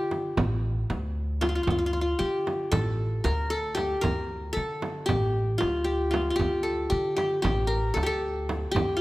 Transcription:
Already playing: upright bass D3, qanun F4 G4
0.11 frame drum
0.37 upright bass A1, frame drum
0.90 upright bass D2, frame drum
1.41 qanun F4, frame drum
1.49 qanun F4
1.55 qanun F4
1.63 upright bass D2, qanun F4
1.67 qanun F4, frame drum
1.78 qanun F4
1.86 qanun F4
1.93 qanun F4
2.01 qanun F4
2.19 upright bass D3, qanun G4
2.47 frame drum
2.72 upright bass A1, qanun A4, frame drum
3.24 upright bass D2, qanun A#4, frame drum
3.50 qanun A4
3.75 qanun G4, frame drum
4.01 upright bass D2, qanun A#4, frame drum
4.53 upright bass D3, qanun A4
4.82 frame drum
5.06 upright bass A1, qanun G4, frame drum
5.58 upright bass D2, qanun F4, frame drum
5.84 qanun G4
6.11 qanun F4, frame drum
6.30 qanun F4
6.36 upright bass D2, qanun G4, frame drum
6.63 qanun A4
6.90 upright bass D3, qanun G4
7.16 qanun G4, frame drum
7.42 upright bass A1, qanun G4, frame drum
7.67 qanun A#4
7.94 upright bass D2, qanun A4, frame drum
8.03 qanun G4 A4
8.49 frame drum
8.71 upright bass D2, qanun G4
8.76 frame drum
8.97 qanun F4

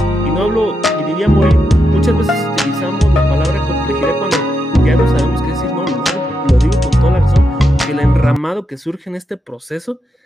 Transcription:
Already playing: fingered electric bass G1, felt piano F3 G#3 A#3 D#4 G4, nylon-string guitar F3 A#3 D#4 G#4, analog synth pad G#3 G5 A#5 D#6, steel pan D#5
0.21 nylon-string guitar D#4
0.41 nylon-string guitar G#4
0.64 nylon-string guitar A#3
0.83 nylon-string guitar D#4, steel pan D#5, clap, closed hi-hat
1.07 nylon-string guitar A#3
1.27 fingered electric bass D2, felt piano F3 G#3 A#3 D#4 G4, nylon-string guitar D#4
1.42 steel pan C#5
1.51 nylon-string guitar A#3, kick
1.69 fingered electric bass D#2, felt piano A#2 D#3 G#3 C#4, nylon-string guitar D#3, analog synth pad C#5 G#5, kick, closed hi-hat
1.74 felt piano G#4
1.94 nylon-string guitar C#4
2.14 nylon-string guitar G#4
2.29 steel pan F5
2.38 nylon-string guitar A#3
2.58 nylon-string guitar C#4, clap, closed hi-hat
2.81 nylon-string guitar A#3
3.01 fingered electric bass C#2, nylon-string guitar C#4, kick, closed hi-hat
3.16 steel pan D#5
3.25 nylon-string guitar A#3
3.45 nylon-string guitar D#3, closed hi-hat
3.68 nylon-string guitar C#4
3.88 nylon-string guitar G#4
4.03 steel pan C#5
4.12 nylon-string guitar A#3
4.31 nylon-string guitar C#4, steel pan B4, clap, closed hi-hat
4.73 fingered electric bass B1, nylon-string guitar B2, felt piano D#3 A#3 B3 C#4, analog synth pad F#5, kick
4.78 felt piano F#4
4.99 nylon-string guitar D#3, steel pan A#4
5.19 closed hi-hat
5.42 nylon-string guitar A#3
5.62 nylon-string guitar C#4
5.86 nylon-string guitar D#3, cross-stick
6.06 nylon-string guitar A#3, clap, closed hi-hat
6.29 nylon-string guitar D#3
6.49 fingered electric bass A#1, nylon-string guitar A#3, kick, closed hi-hat
6.61 closed hi-hat
6.72 nylon-string guitar D#3, closed hi-hat
6.82 closed hi-hat
6.93 fingered electric bass B1, nylon-string guitar B2, closed hi-hat
7.16 fingered electric bass F#1, nylon-string guitar A#3
7.36 nylon-string guitar C#4, kick
7.60 fingered electric bass C#2, nylon-string guitar D#3, cross-stick
7.79 nylon-string guitar A#3, clap, closed hi-hat
8.03 fingered electric bass B1, nylon-string guitar D#3
8.23 fingered electric bass B2, nylon-string guitar A#3

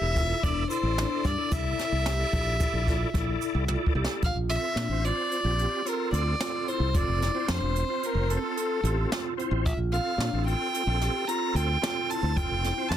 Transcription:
Already playing: violin E5
0.01 fingered electric bass E1, tonewheel organ E4 A4 E5
0.15 vibraphone F4, kick, closed hi-hat, shaker
0.42 fingered electric bass E1, vibraphone D4, violin D5, kick, closed hi-hat
0.69 vibraphone E4, tonewheel organ E4 A4 D5, violin C5, closed hi-hat, shaker
0.83 fingered electric bass A1
0.96 vibraphone D4, snare, closed hi-hat
1.24 fingered electric bass G2, vibraphone D4, violin D5, kick, snare, closed hi-hat, shaker
1.37 tonewheel organ E4 A4 D5
1.50 fingered electric bass C2, tonewheel organ E4 A4 D5, vibraphone E4, violin E5, kick, closed hi-hat, shaker
1.78 vibraphone E4, snare, closed hi-hat
1.92 fingered electric bass C2
2.05 vibraphone G4, snare, closed hi-hat
2.19 tonewheel organ E4 A4 D5
2.32 fingered electric bass A#1, vibraphone G4, kick, closed hi-hat
2.59 tonewheel organ E4 A4 D5, kick, closed hi-hat, shaker
2.73 fingered electric bass A#1
2.86 vibraphone F4, kick, snare, closed hi-hat, shaker
3.13 fingered electric bass A#1, vibraphone E4, tonewheel organ E4 A4 D5, kick, snare, closed hi-hat
3.41 closed hi-hat, shaker
3.55 fingered electric bass C2
3.68 tonewheel organ E4 A4 D5, vibraphone F4, high tom, shaker
3.86 kick
3.95 fingered electric bass C2, tonewheel organ E4 A4 D5, vibraphone G4
4.04 snare
4.22 fingered electric bass A#1, vibraphone F4, violin F5, kick, closed hi-hat
4.35 fingered electric bass A#1
4.50 tonewheel organ C4 F4 A4, violin E5, closed hi-hat
4.76 fingered electric bass A#2, vibraphone D4, snare, closed hi-hat
4.89 fingered electric bass A1, tonewheel organ C4 F4 C5
5.03 vibraphone F4, violin D5, closed hi-hat
5.31 vibraphone F4, closed hi-hat
5.44 fingered electric bass A#1, tonewheel organ C4 F4 G4
5.57 vibraphone G4, closed hi-hat
5.84 tonewheel organ C4 F4 A4, vibraphone F4, closed hi-hat
5.88 violin A#4
6.12 fingered electric bass D2, violin D5, closed hi-hat
6.39 tonewheel organ C4 F4 A4, vibraphone F4, snare, closed hi-hat
6.66 vibraphone E4, violin C5, closed hi-hat
6.80 fingered electric bass C2
6.93 fingered electric bass F1, tonewheel organ C4 F4 A4, vibraphone F4, violin D5, kick, closed hi-hat
7.07 fingered electric bass F1
7.21 vibraphone E4, snare, closed hi-hat
7.34 tonewheel organ C4 F4 C5
7.48 fingered electric bass F2, vibraphone D4, violin C5, snare, closed hi-hat
7.61 fingered electric bass E1
7.76 vibraphone C4, closed hi-hat
7.89 tonewheel organ C4 F4 C5
8.03 violin A#4, closed hi-hat
8.15 fingered electric bass F1
8.30 vibraphone C4, violin A4, closed hi-hat
8.43 tonewheel organ C4 F4 A4
8.57 vibraphone A4, closed hi-hat
8.83 fingered electric bass A1, tonewheel organ C4 F4 A4, vibraphone G4, closed hi-hat
9.11 vibraphone F4, snare, closed hi-hat
9.37 tonewheel organ C4 F4 C5, vibraphone E4, closed hi-hat
9.51 fingered electric bass A1
9.65 fingered electric bass A#1, vibraphone F4, violin E5, kick, closed hi-hat
9.77 fingered electric bass A#1
9.92 tonewheel organ C4 F4 A4, violin F5, closed hi-hat
10.18 fingered electric bass A#2, vibraphone D4, snare, closed hi-hat
10.33 fingered electric bass A1, tonewheel organ C4 F4 A4
10.47 vibraphone F4, violin G5, closed hi-hat
10.73 vibraphone F4, closed hi-hat
10.87 fingered electric bass A#1, tonewheel organ C4 F4 A4
11.01 vibraphone G4, snare, closed hi-hat
11.28 tonewheel organ C4 F4 A4, vibraphone F4, violin A#5, closed hi-hat
11.55 fingered electric bass D2, violin G5, closed hi-hat
11.82 tonewheel organ C4 F4 A4, vibraphone F4, snare, closed hi-hat
12.09 vibraphone E4, violin A5, closed hi-hat
12.23 fingered electric bass D2
12.36 fingered electric bass F1, tonewheel organ C4 F4 A4, vibraphone F4, violin G5, kick, closed hi-hat
12.50 fingered electric bass F1
12.63 vibraphone E4, snare, closed hi-hat
12.77 tonewheel organ C4 F4 C5
12.89 fingered electric bass F2, vibraphone D4, violin A5, snare, closed hi-hat

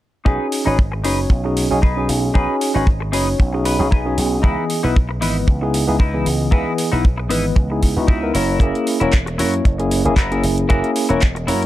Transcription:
0.25 slap bass B1, tine electric piano C#4 D#4 F#4 G#4, clean electric guitar D#4 G#4 B4, kick
0.52 open hi-hat
0.65 slap bass G#1, tine electric piano C#4 D#4 F#4 C#5, clean electric guitar D#4 G#4 B4
0.79 kick
0.92 muted clean electric guitar stroke
1.04 slap bass F#1, tine electric piano C#4 D#4 F#4 C#5, clean electric guitar D#4 G#4 B4, open hi-hat
1.30 slap bass B1, muted clean electric guitar stroke, kick
1.44 tine electric piano C#4 D#4 F#4 G#4, muted clean electric guitar stroke
1.57 open hi-hat
1.70 slap bass B1, tine electric piano C#4 D#4 F#4 G#4
1.82 clean electric guitar D#4 G#4 B4, kick
1.97 tine electric piano C#4 D#4 F#4 G#4
2.09 slap bass B1, open hi-hat
2.34 slap bass B1, tine electric piano C#4 D#4 F#4 G#4, clean electric guitar D#4 G#4 B4, kick
2.61 open hi-hat
2.74 slap bass G#1, tine electric piano C#4 D#4 F#4 C#5, clean electric guitar D#4 G#4 B4
2.87 kick
3.00 muted clean electric guitar stroke
3.12 slap bass F#1, tine electric piano C#4 D#4 F#4 C#5, clean electric guitar D#4 G#4 B4, open hi-hat
3.39 slap bass B1, muted clean electric guitar stroke, kick
3.53 tine electric piano C#4 D#4 F#4 G#4, muted clean electric guitar stroke
3.65 clean electric guitar B4, open hi-hat
3.79 slap bass B1, tine electric piano C#4 D#4 F#4 G#4
3.91 clean electric guitar D#4 G#4 B4 G#5, kick
4.05 tine electric piano C#4 D#4 F#4 G#4
4.18 slap bass B1, open hi-hat
4.43 slap bass C#2, tine electric piano E3 B3 G#4 D#5, clean electric guitar D#4 E4 B4, kick
4.70 open hi-hat
4.83 slap bass B1, tine electric piano B3 D#4 E4 B4, clean electric guitar D#4 E4 B4
4.96 kick
5.09 muted clean electric guitar stroke
5.21 slap bass G#1, tine electric piano E3 B3 B4 D#5, clean electric guitar D#4 E4 B4, open hi-hat
5.47 slap bass C#2, muted clean electric guitar stroke, kick
5.61 tine electric piano B3 D#4 E4 G#4, muted clean electric guitar stroke
5.74 open hi-hat
5.88 slap bass C#2, tine electric piano B3 D#4 E4 G#4
5.99 clean electric guitar D#4 E4 B4, kick
6.14 tine electric piano E3 B3 G#4 D#5
6.26 slap bass C#2, open hi-hat
6.51 tine electric piano E3 B3 G#4 D#5, clean electric guitar D#4 E4 B4, kick
6.78 open hi-hat
6.92 slap bass B1, tine electric piano B3 D#4 E4 B4, clean electric guitar D#4 E4 B4
7.05 kick
7.18 muted clean electric guitar stroke
7.29 slap bass G#1, tine electric piano E3 B3 B4 D#5, clean electric guitar D#4 E4 B4, open hi-hat
7.56 slap bass C#2, muted clean electric guitar stroke, kick
7.70 tine electric piano B3 D#4 E4 G#4, muted clean electric guitar stroke
7.83 kick, open hi-hat
7.96 slap bass C#2, tine electric piano B3 D#4 E4 F#4
8.08 clean electric guitar D#4 E4 B4, kick
8.22 tine electric piano B3 D#4 E4 A#4
8.34 slap bass F#1, tine electric piano A#3 C#4 E4 C#5, clean electric guitar E4 F#4 A#4, open hi-hat
8.60 slap bass F#1, tine electric piano A#3 C#4 E4 G#4, kick, closed hi-hat
8.75 closed hi-hat
8.87 open hi-hat
9.00 slap bass E1, tine electric piano A#3 C#4 E4 C#5, clean electric guitar E4 F#4 A#4, closed hi-hat
9.13 kick, clap, closed hi-hat
9.26 muted clean electric guitar stroke, closed hi-hat
9.38 slap bass F#2, tine electric piano A#3 C#4 E4 C#5, clean electric guitar E4 F#4 A#4, open hi-hat
9.54 closed hi-hat
9.64 slap bass F#1, muted clean electric guitar stroke, kick, closed hi-hat
9.78 tine electric piano A#3 C#4 E4 G#4, muted clean electric guitar stroke, closed hi-hat
9.91 open hi-hat
10.05 slap bass F#1, tine electric piano A#3 C#4 E4 G#4, closed hi-hat
10.16 clean electric guitar E4 F#4 A#4, kick, clap, closed hi-hat
10.31 tine electric piano A#3 C#4 E4 G#4, closed hi-hat
10.44 slap bass F#1, open hi-hat
10.58 closed hi-hat
10.69 tine electric piano A#3 C#4 E4 G#4, clean electric guitar E4 F#4 A#4, kick, closed hi-hat
10.84 closed hi-hat
10.96 open hi-hat
11.09 slap bass E1, tine electric piano A#3 C#4 E4 C#5, clean electric guitar E4 F#4 A#4, closed hi-hat
11.22 kick, clap, closed hi-hat
11.35 muted clean electric guitar stroke, closed hi-hat
11.47 slap bass F#2, tine electric piano A#3 C#4 E4 C#5, clean electric guitar E4 F#4 A#4, open hi-hat
11.62 closed hi-hat

